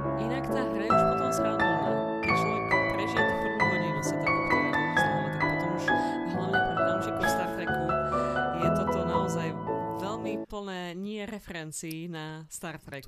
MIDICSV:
0, 0, Header, 1, 2, 480
1, 0, Start_track
1, 0, Key_signature, 3, "major"
1, 0, Tempo, 437637
1, 999, Time_signature, 3, 2, 24, 8
1, 999, Tempo, 469116
1, 1959, Tempo, 439239
1, 4359, Tempo, 455235
1, 8679, Tempo, 503356
1, 9639, Tempo, 537634
1, 10802, End_track
2, 0, Start_track
2, 0, Title_t, "Upright piano"
2, 0, Program_c, 0, 0
2, 0, Control_c, 0, 64, 127
2, 0, Note_on_c, 0, 37, 61
2, 0, Note_on_c, 0, 73, 67
2, 0, Note_on_c, 0, 85, 91
2, 47, Note_on_c, 0, 61, 45
2, 54, Note_on_c, 0, 64, 50
2, 483, Note_off_c, 0, 61, 0
2, 487, Note_off_c, 0, 64, 0
2, 532, Note_on_c, 0, 57, 48
2, 536, Control_c, 0, 64, 0
2, 539, Note_on_c, 0, 61, 48
2, 543, Note_on_c, 0, 64, 53
2, 544, Note_off_c, 0, 37, 0
2, 721, Note_off_c, 0, 73, 0
2, 759, Note_off_c, 0, 85, 0
2, 960, Note_off_c, 0, 57, 0
2, 963, Note_off_c, 0, 61, 0
2, 965, Note_off_c, 0, 64, 0
2, 989, Note_on_c, 0, 88, 94
2, 1003, Note_on_c, 0, 76, 69
2, 1008, Note_on_c, 0, 33, 63
2, 1217, Control_c, 0, 64, 127
2, 1462, Note_off_c, 0, 33, 0
2, 1473, Note_on_c, 0, 61, 42
2, 1479, Note_on_c, 0, 64, 50
2, 1682, Note_off_c, 0, 76, 0
2, 1700, Note_on_c, 0, 93, 92
2, 1716, Note_on_c, 0, 81, 74
2, 1717, Note_off_c, 0, 88, 0
2, 1919, Note_off_c, 0, 61, 0
2, 1922, Note_off_c, 0, 64, 0
2, 1966, Note_on_c, 0, 57, 49
2, 1970, Note_on_c, 0, 61, 46
2, 1974, Control_c, 0, 64, 0
2, 1974, Note_on_c, 0, 64, 50
2, 2325, Note_off_c, 0, 81, 0
2, 2360, Note_off_c, 0, 93, 0
2, 2374, Note_on_c, 0, 98, 70
2, 2401, Note_off_c, 0, 57, 0
2, 2403, Note_off_c, 0, 61, 0
2, 2405, Note_off_c, 0, 64, 0
2, 2435, Note_on_c, 0, 97, 99
2, 2443, Note_off_c, 0, 98, 0
2, 2450, Note_on_c, 0, 85, 76
2, 2455, Note_on_c, 0, 33, 58
2, 2667, Control_c, 0, 64, 127
2, 2891, Note_off_c, 0, 85, 0
2, 2900, Note_on_c, 0, 95, 94
2, 2912, Note_off_c, 0, 33, 0
2, 2912, Note_on_c, 0, 83, 70
2, 2916, Note_off_c, 0, 97, 0
2, 2918, Note_on_c, 0, 61, 46
2, 2923, Note_on_c, 0, 64, 48
2, 3367, Note_off_c, 0, 61, 0
2, 3370, Note_off_c, 0, 64, 0
2, 3374, Note_off_c, 0, 83, 0
2, 3399, Note_on_c, 0, 93, 95
2, 3402, Note_off_c, 0, 95, 0
2, 3416, Note_on_c, 0, 81, 71
2, 3422, Note_on_c, 0, 57, 43
2, 3426, Control_c, 0, 64, 0
2, 3428, Note_on_c, 0, 64, 49
2, 3430, Note_on_c, 0, 61, 45
2, 3844, Note_off_c, 0, 57, 0
2, 3847, Note_off_c, 0, 64, 0
2, 3848, Note_off_c, 0, 61, 0
2, 3852, Note_off_c, 0, 81, 0
2, 3870, Note_on_c, 0, 95, 94
2, 3876, Note_off_c, 0, 93, 0
2, 3881, Note_on_c, 0, 83, 69
2, 3889, Note_on_c, 0, 32, 54
2, 4059, Control_c, 0, 64, 127
2, 4347, Note_off_c, 0, 32, 0
2, 4367, Note_on_c, 0, 62, 42
2, 4375, Note_on_c, 0, 64, 47
2, 4555, Note_off_c, 0, 83, 0
2, 4591, Note_on_c, 0, 97, 94
2, 4592, Note_off_c, 0, 95, 0
2, 4604, Note_on_c, 0, 85, 75
2, 4810, Note_off_c, 0, 62, 0
2, 4814, Note_off_c, 0, 64, 0
2, 4833, Note_off_c, 0, 85, 0
2, 4842, Note_on_c, 0, 95, 92
2, 4844, Note_off_c, 0, 97, 0
2, 4851, Note_on_c, 0, 83, 66
2, 4858, Control_c, 0, 64, 0
2, 4862, Note_on_c, 0, 59, 42
2, 4863, Note_on_c, 0, 62, 45
2, 4872, Note_on_c, 0, 64, 46
2, 5080, Note_off_c, 0, 83, 0
2, 5083, Note_on_c, 0, 93, 76
2, 5090, Note_on_c, 0, 81, 64
2, 5092, Note_off_c, 0, 95, 0
2, 5293, Note_off_c, 0, 59, 0
2, 5293, Note_off_c, 0, 62, 0
2, 5298, Note_off_c, 0, 64, 0
2, 5309, Note_off_c, 0, 81, 0
2, 5322, Note_off_c, 0, 93, 0
2, 5330, Note_on_c, 0, 92, 89
2, 5342, Note_on_c, 0, 80, 65
2, 5345, Note_on_c, 0, 32, 56
2, 5526, Control_c, 0, 64, 127
2, 5774, Note_off_c, 0, 80, 0
2, 5793, Note_on_c, 0, 95, 79
2, 5795, Note_off_c, 0, 32, 0
2, 5801, Note_off_c, 0, 92, 0
2, 5805, Note_on_c, 0, 83, 65
2, 5812, Note_on_c, 0, 62, 41
2, 5817, Note_on_c, 0, 64, 42
2, 6259, Note_off_c, 0, 62, 0
2, 6262, Note_off_c, 0, 64, 0
2, 6264, Note_off_c, 0, 83, 0
2, 6292, Note_off_c, 0, 95, 0
2, 6292, Note_on_c, 0, 92, 75
2, 6301, Note_on_c, 0, 80, 59
2, 6309, Control_c, 0, 64, 0
2, 6310, Note_on_c, 0, 59, 39
2, 6314, Note_on_c, 0, 62, 39
2, 6319, Note_on_c, 0, 64, 42
2, 6736, Note_off_c, 0, 59, 0
2, 6738, Note_off_c, 0, 62, 0
2, 6741, Note_off_c, 0, 64, 0
2, 6741, Note_off_c, 0, 80, 0
2, 6769, Note_off_c, 0, 92, 0
2, 6776, Note_on_c, 0, 33, 48
2, 6984, Note_on_c, 0, 90, 82
2, 6992, Control_c, 0, 64, 127
2, 6999, Note_on_c, 0, 78, 63
2, 7225, Note_off_c, 0, 78, 0
2, 7231, Note_on_c, 0, 88, 64
2, 7233, Note_off_c, 0, 33, 0
2, 7234, Note_off_c, 0, 90, 0
2, 7245, Note_on_c, 0, 76, 47
2, 7251, Note_on_c, 0, 61, 34
2, 7254, Note_on_c, 0, 64, 40
2, 7694, Note_off_c, 0, 61, 0
2, 7696, Note_off_c, 0, 64, 0
2, 7700, Note_off_c, 0, 76, 0
2, 7722, Note_on_c, 0, 92, 79
2, 7727, Note_off_c, 0, 88, 0
2, 7737, Note_on_c, 0, 80, 61
2, 7745, Control_c, 0, 64, 0
2, 7745, Note_on_c, 0, 57, 35
2, 7747, Note_on_c, 0, 61, 34
2, 7750, Note_on_c, 0, 64, 38
2, 8162, Note_off_c, 0, 57, 0
2, 8162, Note_off_c, 0, 61, 0
2, 8164, Note_off_c, 0, 64, 0
2, 8167, Note_off_c, 0, 80, 0
2, 8183, Note_on_c, 0, 90, 62
2, 8192, Note_off_c, 0, 92, 0
2, 8195, Note_on_c, 0, 78, 47
2, 8201, Note_on_c, 0, 38, 43
2, 8367, Control_c, 0, 64, 127
2, 8413, Note_off_c, 0, 78, 0
2, 8414, Note_on_c, 0, 88, 72
2, 8423, Note_off_c, 0, 90, 0
2, 8426, Note_on_c, 0, 76, 53
2, 8656, Note_on_c, 0, 86, 68
2, 8657, Note_off_c, 0, 76, 0
2, 8664, Note_off_c, 0, 38, 0
2, 8669, Note_off_c, 0, 88, 0
2, 8670, Note_on_c, 0, 74, 49
2, 8675, Note_on_c, 0, 59, 34
2, 8886, Note_on_c, 0, 90, 65
2, 8889, Note_off_c, 0, 74, 0
2, 8897, Note_on_c, 0, 78, 49
2, 8898, Note_off_c, 0, 86, 0
2, 9107, Note_off_c, 0, 59, 0
2, 9123, Note_off_c, 0, 78, 0
2, 9135, Note_off_c, 0, 90, 0
2, 9135, Note_on_c, 0, 88, 68
2, 9141, Note_on_c, 0, 76, 54
2, 9148, Note_on_c, 0, 40, 40
2, 9151, Note_on_c, 0, 56, 30
2, 9154, Note_on_c, 0, 59, 30
2, 9160, Note_on_c, 0, 64, 30
2, 9161, Control_c, 0, 64, 0
2, 9365, Control_c, 0, 64, 127
2, 9370, Note_off_c, 0, 76, 0
2, 9376, Note_on_c, 0, 83, 58
2, 9384, Note_off_c, 0, 88, 0
2, 9388, Note_on_c, 0, 71, 42
2, 9602, Note_off_c, 0, 56, 0
2, 9604, Note_off_c, 0, 59, 0
2, 9607, Note_off_c, 0, 64, 0
2, 9611, Note_off_c, 0, 83, 0
2, 9619, Note_off_c, 0, 71, 0
2, 9624, Note_off_c, 0, 40, 0
2, 9626, Note_on_c, 0, 83, 60
2, 9637, Note_on_c, 0, 71, 47
2, 9643, Note_on_c, 0, 33, 36
2, 9650, Control_c, 0, 64, 0
2, 9809, Control_c, 0, 64, 127
2, 10080, Note_off_c, 0, 71, 0
2, 10102, Note_off_c, 0, 33, 0
2, 10102, Note_on_c, 0, 81, 44
2, 10108, Note_off_c, 0, 83, 0
2, 10113, Note_on_c, 0, 69, 34
2, 10117, Note_on_c, 0, 61, 29
2, 10121, Note_on_c, 0, 64, 31
2, 10561, Note_off_c, 0, 61, 0
2, 10563, Note_off_c, 0, 64, 0
2, 10607, Note_on_c, 0, 57, 30
2, 10608, Control_c, 0, 64, 0
2, 10609, Note_on_c, 0, 61, 27
2, 10615, Note_on_c, 0, 64, 31
2, 10802, Note_off_c, 0, 57, 0
2, 10802, Note_off_c, 0, 61, 0
2, 10802, Note_off_c, 0, 64, 0
2, 10802, Note_off_c, 0, 69, 0
2, 10802, Note_off_c, 0, 81, 0
2, 10802, End_track
0, 0, End_of_file